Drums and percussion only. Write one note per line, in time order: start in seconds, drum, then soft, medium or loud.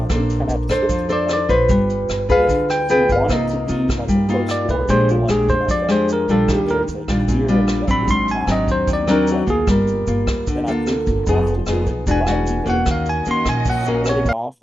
0.10 kick medium
0.10 cross-stick medium
0.10 closed hi-hat medium
0.10 shaker medium
0.30 closed hi-hat soft
0.30 shaker soft
0.49 closed hi-hat soft
0.49 shaker medium
0.69 kick medium
0.69 cross-stick medium
0.69 closed hi-hat soft
0.69 shaker soft
0.89 kick medium
0.89 closed hi-hat medium
0.89 shaker medium
1.09 closed hi-hat soft
1.09 shaker soft
1.29 cross-stick medium
1.29 closed hi-hat soft
1.29 shaker medium
1.49 kick medium
1.49 closed hi-hat soft
1.49 shaker soft
1.69 kick medium
1.69 closed hi-hat medium
1.69 shaker medium
1.90 closed hi-hat soft
1.90 shaker soft
2.09 cross-stick medium
2.09 closed hi-hat soft
2.09 shaker medium
2.29 kick soft
2.29 closed hi-hat soft
2.29 shaker soft
2.49 kick medium
2.49 closed hi-hat medium
2.49 shaker medium
2.69 cross-stick medium
2.69 closed hi-hat soft
2.69 shaker soft
2.89 closed hi-hat soft
2.89 shaker medium
3.09 kick medium
3.09 closed hi-hat soft
3.09 shaker soft
3.29 kick medium
3.29 cross-stick medium
3.29 closed hi-hat medium
3.29 shaker medium
3.49 closed hi-hat soft
3.49 shaker soft
3.69 closed hi-hat soft
3.69 shaker medium
3.88 kick medium
3.88 cross-stick medium
3.88 closed hi-hat soft
3.88 shaker soft
4.09 kick medium
4.09 closed hi-hat medium
4.09 shaker medium
4.29 closed hi-hat soft
4.29 shaker soft
4.49 cross-stick medium
4.49 closed hi-hat soft
4.49 shaker medium
4.69 kick soft
4.69 closed hi-hat soft
4.69 shaker soft
4.88 kick medium
4.88 closed hi-hat medium
4.88 shaker medium
5.09 closed hi-hat soft
5.09 shaker soft
5.29 cross-stick medium
5.29 closed hi-hat soft
5.29 shaker medium
5.48 kick soft
5.48 closed hi-hat soft
5.48 shaker soft
5.68 kick medium
5.68 closed hi-hat medium
5.68 shaker medium
5.88 cross-stick medium
5.88 closed hi-hat soft
5.88 shaker soft
6.09 closed hi-hat soft
6.09 shaker medium
6.29 closed hi-hat soft
6.29 shaker soft
6.48 kick medium
6.48 cross-stick medium
6.48 closed hi-hat medium
6.48 shaker medium
6.68 closed hi-hat soft
6.68 shaker soft
6.88 closed hi-hat soft
6.88 shaker medium
7.08 kick medium
7.08 cross-stick medium
7.08 closed hi-hat soft
7.08 shaker soft
7.28 kick medium
7.28 closed hi-hat medium
7.28 shaker medium
7.48 closed hi-hat soft
7.48 shaker soft
7.68 cross-stick medium
7.68 closed hi-hat soft
7.68 shaker medium
7.87 kick soft
7.87 closed hi-hat soft
7.87 shaker soft
8.08 kick medium
8.08 closed hi-hat medium
8.08 shaker medium
8.28 closed hi-hat soft
8.28 shaker soft
8.47 cross-stick medium
8.47 closed hi-hat soft
8.47 shaker medium
8.68 kick medium
8.68 closed hi-hat soft
8.68 shaker soft
8.87 kick medium
8.87 closed hi-hat medium
8.87 shaker medium
9.07 cross-stick soft
9.07 closed hi-hat soft
9.07 shaker soft
9.27 closed hi-hat soft
9.27 shaker medium
9.47 kick medium
9.47 closed hi-hat soft
9.47 shaker soft
9.67 kick medium
9.67 cross-stick medium
9.67 closed hi-hat soft
9.67 shaker medium
9.87 closed hi-hat soft
9.87 shaker soft
10.07 closed hi-hat soft
10.07 shaker medium
10.27 kick medium
10.27 cross-stick medium
10.27 closed hi-hat soft
10.27 shaker soft
10.47 kick medium
10.47 closed hi-hat medium
10.47 shaker medium
10.67 closed hi-hat soft
10.67 shaker soft
10.87 cross-stick medium
10.87 closed hi-hat soft
10.87 shaker medium
11.07 kick soft
11.07 closed hi-hat soft
11.07 shaker soft
11.26 kick medium
11.26 closed hi-hat medium
11.26 shaker medium
11.47 closed hi-hat soft
11.47 shaker soft
11.66 cross-stick medium
11.66 closed hi-hat soft
11.66 shaker medium
11.87 kick soft
11.87 closed hi-hat soft
11.87 shaker soft
12.07 kick medium
12.07 closed hi-hat medium
12.07 shaker medium
12.26 cross-stick medium
12.26 closed hi-hat soft
12.26 shaker soft
12.46 closed hi-hat soft
12.46 shaker medium
12.66 closed hi-hat soft
12.66 shaker soft
12.86 kick medium
12.86 cross-stick medium
12.86 closed hi-hat medium
12.86 shaker medium
13.05 closed hi-hat soft
13.05 shaker soft
13.25 closed hi-hat soft
13.25 shaker medium
13.45 kick medium
13.45 cross-stick medium
13.45 closed hi-hat soft
13.45 shaker soft
13.65 kick medium
13.65 closed hi-hat medium
13.65 shaker medium
13.85 closed hi-hat soft
13.85 shaker soft
14.05 cross-stick medium
14.05 closed hi-hat soft
14.05 shaker medium
14.25 kick medium
14.25 closed hi-hat soft
14.25 shaker soft